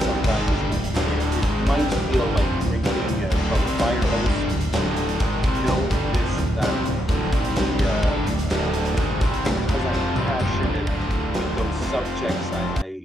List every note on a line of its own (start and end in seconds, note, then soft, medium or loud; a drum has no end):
0.00 0.21 C2 medium
0.00 0.22 C3 medium
0.00 0.23 G3 medium
0.00 0.23 C4 medium
0.00 snare loud
0.00 closed hi-hat medium
0.00 tambourine medium
0.23 0.46 G#1 medium
0.23 0.46 G#2 medium
0.23 0.46 D#3 medium
0.23 0.47 G#3 loud
0.23 kick loud
0.23 tambourine medium
0.23 crash loud
0.47 0.70 G1 loud
0.47 0.70 G2 medium
0.47 0.70 D3 medium
0.47 0.70 G3 medium
0.47 kick loud
0.47 tambourine soft
0.71 0.92 D1 medium
0.71 0.90 D2 medium
0.71 0.90 A2 medium
0.71 closed hi-hat medium
0.71 tambourine medium
0.84 closed hi-hat medium
0.94 1.38 D1 medium
0.94 1.41 D2 medium
0.94 1.41 A2 loud
0.94 1.41 D3 loud
0.94 snare loud
0.94 closed hi-hat medium
0.94 tambourine medium
1.09 snare soft
1.20 closed hi-hat medium
1.32 closed hi-hat medium
1.42 1.64 G#1 loud
1.42 1.65 G#2 loud
1.42 1.65 D#3 loud
1.42 1.65 G#3 loud
1.42 kick loud
1.42 closed hi-hat medium
1.42 tambourine medium
1.66 1.88 C2 medium
1.66 1.88 C3 medium
1.66 1.89 G3 medium
1.66 1.89 C4 loud
1.66 kick medium
1.66 closed hi-hat medium
1.66 tambourine medium
1.79 closed hi-hat medium
1.89 2.11 D1 medium
1.89 2.08 D2 medium
1.89 2.08 A2 medium
1.89 snare loud
1.89 closed hi-hat medium
1.89 tambourine loud
2.12 2.35 G1 medium
2.12 2.35 G2 medium
2.12 2.35 D3 medium
2.12 2.35 G3 loud
2.12 kick loud
2.12 closed hi-hat medium
2.37 2.59 F1 medium
2.37 2.59 F2 medium
2.37 2.60 C3 medium
2.37 2.60 F3 medium
2.37 kick loud
2.37 closed hi-hat medium
2.37 tambourine soft
2.60 2.82 D1 medium
2.60 2.79 D2 medium
2.60 2.79 A2 medium
2.60 closed hi-hat medium
2.60 tambourine medium
2.83 3.05 C2 medium
2.83 3.06 C3 medium
2.83 3.06 G3 medium
2.83 3.07 C4 medium
2.83 snare loud
2.83 closed hi-hat medium
2.83 tambourine medium
3.07 3.30 D1 medium
3.07 3.26 D2 medium
3.07 3.26 A2 medium
3.07 closed hi-hat medium
3.07 tambourine soft
3.30 3.53 D1 medium
3.30 3.54 D2 medium
3.30 3.54 A2 loud
3.30 3.54 D3 loud
3.30 kick loud
3.30 tambourine medium
3.30 crash loud
3.55 3.99 C2 medium
3.55 4.01 C3 medium
3.55 4.01 G3 medium
3.55 4.01 C4 loud
3.55 kick medium
3.55 closed hi-hat medium
3.55 tambourine medium
3.67 closed hi-hat medium
3.78 snare loud
3.78 closed hi-hat medium
3.78 tambourine medium
4.01 4.24 G#1 medium
4.01 4.24 G#2 medium
4.01 4.25 D#3 medium
4.01 4.25 G#3 medium
4.01 kick loud
4.01 tambourine medium
4.01 crash loud
4.26 4.47 G1 medium
4.26 4.48 G2 medium
4.26 4.48 D3 medium
4.26 4.49 G3 loud
4.26 kick loud
4.26 tambourine soft
4.49 4.71 D1 medium
4.49 4.68 D2 medium
4.49 4.68 A2 medium
4.49 closed hi-hat medium
4.49 tambourine medium
4.61 closed hi-hat medium
4.72 5.16 D1 loud
4.72 5.19 D2 medium
4.72 5.19 A2 loud
4.72 5.20 D3 loud
4.72 snare loud
4.72 closed hi-hat medium
4.72 tambourine medium
4.96 closed hi-hat medium
5.09 closed hi-hat medium
5.19 5.42 G#1 loud
5.19 5.43 G#2 loud
5.19 5.43 D#3 medium
5.19 5.43 G#3 loud
5.19 kick loud
5.19 closed hi-hat medium
5.19 tambourine medium
5.43 5.65 C2 medium
5.43 5.66 C3 medium
5.43 5.66 G3 medium
5.43 5.67 C4 loud
5.43 kick loud
5.43 closed hi-hat medium
5.43 tambourine medium
5.55 closed hi-hat medium
5.66 5.88 D1 medium
5.66 5.86 D2 medium
5.66 5.86 A2 medium
5.66 snare loud
5.66 closed hi-hat medium
5.66 tambourine medium
5.90 6.13 G1 medium
5.90 6.13 G2 medium
5.90 6.13 D3 medium
5.90 6.13 G3 loud
5.90 kick loud
5.90 closed hi-hat medium
5.90 tambourine medium
6.13 6.36 F1 medium
6.13 6.36 F2 medium
6.13 6.37 C3 medium
6.13 6.37 F3 medium
6.13 kick loud
6.13 closed hi-hat medium
6.13 tambourine soft
6.37 6.59 D1 medium
6.37 6.56 D2 medium
6.37 6.57 A2 medium
6.37 closed hi-hat medium
6.37 tambourine medium
6.60 6.83 C2 loud
6.60 6.84 C3 medium
6.60 6.84 G3 medium
6.60 6.85 C4 loud
6.60 snare loud
6.60 closed hi-hat medium
6.60 tambourine medium
6.84 7.06 D1 medium
6.84 7.04 D2 medium
6.84 7.04 A2 medium
6.84 closed hi-hat medium
7.08 7.30 D1 medium
7.08 7.31 D2 loud
7.08 7.31 A2 loud
7.08 7.31 D3 loud
7.08 kick loud
7.08 closed hi-hat medium
7.08 tambourine medium
7.32 7.76 C2 medium
7.32 7.79 C3 medium
7.32 7.79 G3 medium
7.32 7.79 C4 loud
7.32 kick loud
7.32 closed hi-hat medium
7.32 tambourine medium
7.45 closed hi-hat medium
7.56 snare loud
7.56 closed hi-hat medium
7.56 tambourine medium
7.79 8.01 G#1 medium
7.79 8.02 G#2 loud
7.79 8.03 D#3 medium
7.79 8.03 G#3 loud
7.79 kick loud
7.79 tambourine medium
7.79 crash loud
8.03 8.25 G1 medium
8.03 8.26 G2 medium
8.03 8.26 D3 medium
8.03 8.26 G3 loud
8.03 kick loud
8.03 tambourine soft
8.26 8.48 D1 medium
8.26 8.46 D2 medium
8.26 8.46 A2 medium
8.26 closed hi-hat medium
8.26 tambourine medium
8.39 closed hi-hat medium
8.50 8.94 D1 medium
8.50 8.97 D2 medium
8.50 8.97 A2 medium
8.50 8.97 D3 loud
8.50 snare loud
8.50 closed hi-hat medium
8.50 tambourine medium
8.63 snare soft
8.74 closed hi-hat medium
8.85 closed hi-hat medium
8.97 9.19 G#1 medium
8.97 9.20 G#2 loud
8.97 9.21 D#3 medium
8.97 9.21 G#3 loud
8.97 kick loud
8.97 closed hi-hat medium
8.97 tambourine medium
9.21 9.43 C2 medium
9.21 9.44 C3 medium
9.21 9.44 G3 medium
9.21 9.44 C4 medium
9.21 kick loud
9.21 closed hi-hat medium
9.21 tambourine medium
9.34 closed hi-hat medium
9.44 9.66 D1 medium
9.44 9.64 D2 medium
9.44 9.64 A2 medium
9.44 snare loud
9.44 closed hi-hat medium
9.44 tambourine loud
9.68 10.12 F1 medium
9.68 10.15 F2 medium
9.68 10.15 C3 medium
9.68 10.15 F3 medium
9.68 kick loud
9.68 closed hi-hat medium
9.68 tambourine medium
9.92 snare medium
9.92 tambourine soft
10.15 10.37 C2 medium
10.15 10.38 C3 medium
10.15 10.39 G3 medium
10.15 10.39 C4 loud
10.15 high tom medium
10.15 tambourine medium
10.28 high tom medium
10.39 10.61 F1 medium
10.39 10.62 F2 medium
10.39 10.62 C3 medium
10.39 10.62 F3 loud
10.39 mid tom medium
10.39 tambourine medium
10.62 10.84 G1 medium
10.62 10.86 G2 medium
10.62 10.86 D3 medium
10.62 10.86 G3 medium
10.62 floor tom loud
10.75 floor tom medium
10.87 11.05 D1 medium
10.87 11.56 D2 medium
10.87 11.56 A2 medium
10.87 11.57 D3 medium
10.87 11.56 A3 medium
10.87 11.56 F4 loud
10.87 kick loud
10.87 crash medium
11.00 snare soft
11.11 11.29 D1 medium
11.11 kick medium
11.11 closed hi-hat soft
11.34 11.53 D1 medium
11.34 snare loud
11.34 closed hi-hat medium
11.57 11.81 D1 medium
11.57 11.80 D2 medium
11.57 11.80 A2 medium
11.57 11.80 D3 medium
11.57 11.80 A3 medium
11.57 11.80 F4 medium
11.57 kick medium
11.57 closed hi-hat medium
11.81 12.18 F1 medium
11.81 12.51 F2 medium
11.81 12.51 C3 medium
11.81 12.51 F3 medium
11.81 12.52 A3 medium
11.81 12.52 C4 medium
11.81 12.51 F4 medium
11.81 closed hi-hat medium
12.05 closed hi-hat medium
12.29 12.47 F2 medium
12.29 snare medium
12.29 closed hi-hat medium
12.52 12.71 F1 medium
12.52 12.75 F2 medium
12.52 12.74 C3 medium
12.52 12.75 F3 medium
12.52 12.75 A3 medium
12.52 12.75 C4 medium
12.52 12.75 F4 medium
12.52 closed hi-hat medium
12.75 12.82 C2 medium
12.75 12.82 C3 medium
12.75 12.82 G3 medium
12.75 12.82 C4 medium
12.75 12.82 E4 medium
12.75 12.82 G4 medium
12.75 12.82 C5 medium
12.75 kick loud
12.75 closed hi-hat medium